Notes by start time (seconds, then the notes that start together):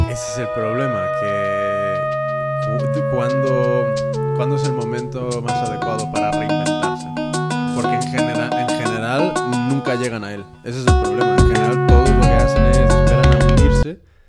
Already playing: B4 B5
0.09 C#3 A3 F#4 D#5, cabasa
0.26 cabasa
0.60 cabasa
0.77 cabasa
0.94 cabasa
1.27 cabasa
1.44 cabasa
1.61 cabasa
1.95 cabasa
2.11 cabasa
2.28 cabasa
2.62 cabasa
2.79 C#5, cabasa
2.96 cabasa
3.29 cabasa
3.46 cabasa
3.63 cabasa
3.97 cabasa
4.13 A4, cabasa
4.64 cabasa
4.81 cabasa
4.98 cabasa
5.31 cabasa
5.48 D#3 B3 F#5, cabasa
5.65 cabasa
5.82 F#4
5.99 cabasa
6.16 D#4 F#5, cabasa
6.32 D#4, cabasa
6.49 D#4
6.66 D#4, cabasa
6.83 F#4 A5, cabasa
7.00 cabasa
7.17 D#4
7.33 F#4, cabasa
7.50 B3, cabasa
7.67 cabasa
7.70 cabasa
7.73 cabasa
7.76 cabasa
7.79 cabasa
7.81 F#4 F#5, cabasa
8.01 cabasa
8.18 D#4, cabasa
8.35 D#4, cabasa
8.51 D#4 F#5
8.68 D#4, cabasa
8.85 F#4, cabasa
9.19 D#4 A5
9.36 F#4, cabasa
9.52 B3, cabasa
9.70 cabasa
9.86 F#4
10.04 cabasa
10.87 C#3 A3 F#4, kick, open hi-hat, cabasa
11.04 F#4, open hi-hat, cabasa
11.21 F#4
11.38 F#1 F#4, kick, mid tom, open hi-hat, cabasa
11.55 A4 F#5, finger snap, open hi-hat, cabasa
11.64 open hi-hat
11.72 cabasa
11.88 C#2 F#4, kick
12.06 F#1 A3, open hi-hat, cabasa
12.22 C#4 C#5 F#5, mid tom, open hi-hat, cabasa
12.39 open hi-hat, cabasa
12.56 F#1 A3
12.73 cabasa
12.90 F#4 A5, open hi-hat, cabasa
13.07 F#4, mid tom, open hi-hat, cabasa
13.23 C#2 F#4, finger snap
13.32 finger snap
13.40 F#1 F#4, finger snap, cabasa
13.49 finger snap
13.57 A4 B4, kick, open hi-hat, cabasa
13.75 open hi-hat, cabasa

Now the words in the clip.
Ese es el problema, que cu- cuando, cuando es el momento más adecuado para reinventarse. Porque en, genera- en general nunca llegan a él. Ese es el problema. En general todos lo que hacen es esperan a hundirse